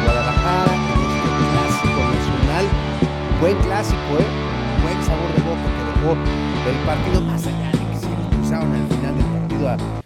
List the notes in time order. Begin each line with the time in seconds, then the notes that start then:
0.06 D2 D3 A3 D4 F#4 E5, kick, tambourine, crash
0.36 D2 D3 A3 D4 F#4, kick, crash
0.66 D2 D3 A3 D4 F#4 D5, snare, tambourine, crash
0.80 A3 D4 F#4
0.95 D2 D5, muted overdriven electric guitar stroke, kick, tambourine, crash
1.09 A3 D4 F#4
1.24 D2 D3 A3 D4, snare
1.38 A3 D4 F#4, snare
1.53 D3 A3 D4 F#4, high tom, tambourine
1.68 A3 D4 F#4, high tom
1.82 D2 D3 A3 D4 F#4, mid tom, tambourine
1.97 A3 D4 F#4, mid tom
2.12 D3 A3 D4 F#4, floor tom, tambourine
2.28 floor tom
2.42 D2 D3 F#3 A3 D4, kick, crash
2.72 D2, kick
2.87 snare
3.02 D2, snare, open hi-hat
3.30 F#2 D3 A3 D4, kick
3.60 A2, kick, open hi-hat
3.89 D2 D3 F#3 A3 D4, kick
4.18 D2 D3 F#3 A3 D4, snare, open hi-hat
4.48 B1
4.78 D2 D3 F#3 A3 D4, kick, open hi-hat
5.08 D2, kick
5.37 D2, snare, open hi-hat
5.67 D3 A3 D4, kick
5.95 D2, kick, open hi-hat
6.25 D3 F#3 A3 D4, kick
6.54 D2 D3 F#3 A3 D4, snare
6.70 high tom
6.85 G#1, mid tom
7.00 floor tom
7.14 A1 A2 E3, kick, open hi-hat
7.29 tambourine
7.43 A1 A2 E3, open hi-hat, tambourine
7.73 A1 A2 F#3, snare, open hi-hat, tambourine
8.03 A1 A2 F#3, open hi-hat, tambourine
8.32 D2 D3 A3, kick, open hi-hat
8.61 D2 D3 A3, open hi-hat, tambourine
8.76 tambourine
8.90 D2 D3 B3, snare, open hi-hat, tambourine
9.20 A1 A2 E3, kick, open hi-hat, tambourine
9.49 A1 A2 E3, open hi-hat
9.64 tambourine
9.79 A1 A2 E3, open hi-hat, tambourine
9.94 snare